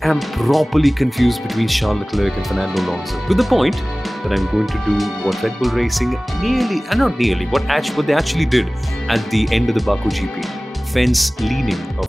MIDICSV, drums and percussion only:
0, 0, Header, 1, 2, 480
1, 0, Start_track
1, 0, Tempo, 638298
1, 1605, Time_signature, 4, 2, 24, 8
1, 9070, End_track
2, 0, Start_track
2, 0, Title_t, "Drums"
2, 161, Note_on_c, 9, 42, 90
2, 168, Note_on_c, 9, 37, 97
2, 168, Note_on_c, 9, 38, 122
2, 236, Note_off_c, 9, 42, 0
2, 243, Note_off_c, 9, 37, 0
2, 243, Note_off_c, 9, 38, 0
2, 403, Note_on_c, 9, 42, 65
2, 478, Note_off_c, 9, 42, 0
2, 544, Note_on_c, 9, 36, 97
2, 619, Note_off_c, 9, 36, 0
2, 644, Note_on_c, 9, 36, 110
2, 644, Note_on_c, 9, 42, 93
2, 719, Note_off_c, 9, 36, 0
2, 719, Note_off_c, 9, 42, 0
2, 884, Note_on_c, 9, 36, 83
2, 884, Note_on_c, 9, 42, 81
2, 959, Note_off_c, 9, 36, 0
2, 959, Note_off_c, 9, 42, 0
2, 1126, Note_on_c, 9, 37, 91
2, 1126, Note_on_c, 9, 38, 112
2, 1127, Note_on_c, 9, 42, 101
2, 1202, Note_off_c, 9, 37, 0
2, 1202, Note_off_c, 9, 38, 0
2, 1203, Note_off_c, 9, 42, 0
2, 1271, Note_on_c, 9, 36, 100
2, 1346, Note_off_c, 9, 36, 0
2, 1364, Note_on_c, 9, 42, 75
2, 1365, Note_on_c, 9, 36, 102
2, 1439, Note_off_c, 9, 42, 0
2, 1440, Note_off_c, 9, 36, 0
2, 1604, Note_on_c, 9, 36, 126
2, 1604, Note_on_c, 9, 42, 78
2, 1679, Note_off_c, 9, 36, 0
2, 1679, Note_off_c, 9, 42, 0
2, 1839, Note_on_c, 9, 42, 77
2, 1845, Note_on_c, 9, 36, 89
2, 1914, Note_off_c, 9, 42, 0
2, 1921, Note_off_c, 9, 36, 0
2, 2080, Note_on_c, 9, 42, 88
2, 2087, Note_on_c, 9, 37, 100
2, 2087, Note_on_c, 9, 38, 118
2, 2155, Note_off_c, 9, 42, 0
2, 2162, Note_off_c, 9, 37, 0
2, 2162, Note_off_c, 9, 38, 0
2, 2322, Note_on_c, 9, 42, 64
2, 2397, Note_off_c, 9, 42, 0
2, 2464, Note_on_c, 9, 36, 98
2, 2539, Note_off_c, 9, 36, 0
2, 2563, Note_on_c, 9, 42, 91
2, 2638, Note_off_c, 9, 42, 0
2, 2803, Note_on_c, 9, 42, 81
2, 2804, Note_on_c, 9, 36, 86
2, 2878, Note_off_c, 9, 42, 0
2, 2880, Note_off_c, 9, 36, 0
2, 3046, Note_on_c, 9, 37, 95
2, 3046, Note_on_c, 9, 38, 117
2, 3047, Note_on_c, 9, 42, 100
2, 3121, Note_off_c, 9, 37, 0
2, 3121, Note_off_c, 9, 38, 0
2, 3122, Note_off_c, 9, 42, 0
2, 3191, Note_on_c, 9, 36, 99
2, 3266, Note_off_c, 9, 36, 0
2, 3283, Note_on_c, 9, 42, 73
2, 3285, Note_on_c, 9, 36, 101
2, 3358, Note_off_c, 9, 42, 0
2, 3360, Note_off_c, 9, 36, 0
2, 3523, Note_on_c, 9, 42, 79
2, 3525, Note_on_c, 9, 36, 126
2, 3598, Note_off_c, 9, 42, 0
2, 3600, Note_off_c, 9, 36, 0
2, 3759, Note_on_c, 9, 42, 78
2, 3834, Note_off_c, 9, 42, 0
2, 4000, Note_on_c, 9, 42, 88
2, 4008, Note_on_c, 9, 37, 99
2, 4008, Note_on_c, 9, 38, 119
2, 4075, Note_off_c, 9, 42, 0
2, 4083, Note_off_c, 9, 37, 0
2, 4083, Note_off_c, 9, 38, 0
2, 4243, Note_on_c, 9, 42, 65
2, 4318, Note_off_c, 9, 42, 0
2, 4385, Note_on_c, 9, 36, 98
2, 4460, Note_off_c, 9, 36, 0
2, 4484, Note_on_c, 9, 42, 95
2, 4485, Note_on_c, 9, 36, 106
2, 4559, Note_off_c, 9, 42, 0
2, 4560, Note_off_c, 9, 36, 0
2, 4724, Note_on_c, 9, 42, 80
2, 4725, Note_on_c, 9, 36, 85
2, 4799, Note_off_c, 9, 42, 0
2, 4800, Note_off_c, 9, 36, 0
2, 4966, Note_on_c, 9, 37, 91
2, 4966, Note_on_c, 9, 38, 116
2, 4967, Note_on_c, 9, 42, 105
2, 5041, Note_off_c, 9, 37, 0
2, 5042, Note_off_c, 9, 38, 0
2, 5042, Note_off_c, 9, 42, 0
2, 5204, Note_on_c, 9, 42, 73
2, 5206, Note_on_c, 9, 36, 105
2, 5279, Note_off_c, 9, 42, 0
2, 5281, Note_off_c, 9, 36, 0
2, 5443, Note_on_c, 9, 42, 78
2, 5444, Note_on_c, 9, 36, 127
2, 5519, Note_off_c, 9, 42, 0
2, 5520, Note_off_c, 9, 36, 0
2, 5678, Note_on_c, 9, 42, 77
2, 5686, Note_on_c, 9, 36, 93
2, 5754, Note_off_c, 9, 42, 0
2, 5761, Note_off_c, 9, 36, 0
2, 5920, Note_on_c, 9, 42, 91
2, 5927, Note_on_c, 9, 37, 96
2, 5927, Note_on_c, 9, 38, 123
2, 5995, Note_off_c, 9, 42, 0
2, 6003, Note_off_c, 9, 37, 0
2, 6003, Note_off_c, 9, 38, 0
2, 6162, Note_on_c, 9, 42, 66
2, 6237, Note_off_c, 9, 42, 0
2, 6304, Note_on_c, 9, 36, 100
2, 6379, Note_off_c, 9, 36, 0
2, 6402, Note_on_c, 9, 42, 91
2, 6478, Note_off_c, 9, 42, 0
2, 6643, Note_on_c, 9, 42, 82
2, 6644, Note_on_c, 9, 36, 83
2, 6718, Note_off_c, 9, 42, 0
2, 6719, Note_off_c, 9, 36, 0
2, 6886, Note_on_c, 9, 37, 93
2, 6886, Note_on_c, 9, 38, 118
2, 6887, Note_on_c, 9, 42, 102
2, 6961, Note_off_c, 9, 37, 0
2, 6961, Note_off_c, 9, 38, 0
2, 6962, Note_off_c, 9, 42, 0
2, 7031, Note_on_c, 9, 36, 97
2, 7106, Note_off_c, 9, 36, 0
2, 7124, Note_on_c, 9, 42, 73
2, 7125, Note_on_c, 9, 36, 104
2, 7199, Note_off_c, 9, 42, 0
2, 7201, Note_off_c, 9, 36, 0
2, 7363, Note_on_c, 9, 42, 80
2, 7364, Note_on_c, 9, 36, 127
2, 7439, Note_off_c, 9, 42, 0
2, 7440, Note_off_c, 9, 36, 0
2, 7599, Note_on_c, 9, 42, 74
2, 7606, Note_on_c, 9, 36, 91
2, 7674, Note_off_c, 9, 42, 0
2, 7681, Note_off_c, 9, 36, 0
2, 7840, Note_on_c, 9, 42, 92
2, 7848, Note_on_c, 9, 37, 100
2, 7848, Note_on_c, 9, 38, 119
2, 7915, Note_off_c, 9, 42, 0
2, 7923, Note_off_c, 9, 37, 0
2, 7923, Note_off_c, 9, 38, 0
2, 8082, Note_on_c, 9, 42, 63
2, 8157, Note_off_c, 9, 42, 0
2, 8224, Note_on_c, 9, 36, 96
2, 8299, Note_off_c, 9, 36, 0
2, 8323, Note_on_c, 9, 42, 93
2, 8324, Note_on_c, 9, 36, 108
2, 8398, Note_off_c, 9, 42, 0
2, 8399, Note_off_c, 9, 36, 0
2, 8563, Note_on_c, 9, 42, 81
2, 8565, Note_on_c, 9, 36, 83
2, 8639, Note_off_c, 9, 42, 0
2, 8640, Note_off_c, 9, 36, 0
2, 8806, Note_on_c, 9, 37, 91
2, 8806, Note_on_c, 9, 38, 115
2, 8807, Note_on_c, 9, 42, 101
2, 8881, Note_off_c, 9, 37, 0
2, 8881, Note_off_c, 9, 38, 0
2, 8882, Note_off_c, 9, 42, 0
2, 8951, Note_on_c, 9, 36, 98
2, 9026, Note_off_c, 9, 36, 0
2, 9045, Note_on_c, 9, 42, 73
2, 9046, Note_on_c, 9, 36, 99
2, 9070, Note_off_c, 9, 36, 0
2, 9070, Note_off_c, 9, 42, 0
2, 9070, End_track
0, 0, End_of_file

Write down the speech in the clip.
am properly confused between Charles Leclerc and Fernando Alonso to the point that I'm going to do what Red Bull Racing nearly, and not nearly, what actually what they actually did at the end of the Baku GP, fence leaning or